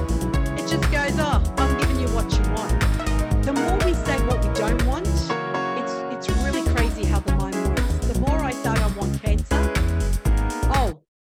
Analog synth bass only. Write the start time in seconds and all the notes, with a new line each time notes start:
0.09 A#1
0.21 B1
0.34 C#2
0.71 C#2
0.83 B1
1.08 C#2
1.33 D#2
1.58 C#2
1.83 E2
2.07 F#1
2.32 G#1
2.69 A#1
2.82 G#1
3.06 G#1
3.31 G#2
3.68 G#1
3.93 A#1
4.05 A#1
4.18 G#1
4.30 A#1
4.67 G#1
4.80 A#1
5.05 C#2
6.29 C#2
6.66 D#2
6.78 C#2
7.03 C#2
7.28 C#3
7.65 C#2
7.90 D#2
8.02 A#1
8.15 B1
8.27 C#2
8.64 C#2
8.77 B1
9.01 C#2
9.26 D#2
9.51 C#2
9.76 E2
10.00 F#1
10.25 G#1
10.62 A#1
10.75 G#1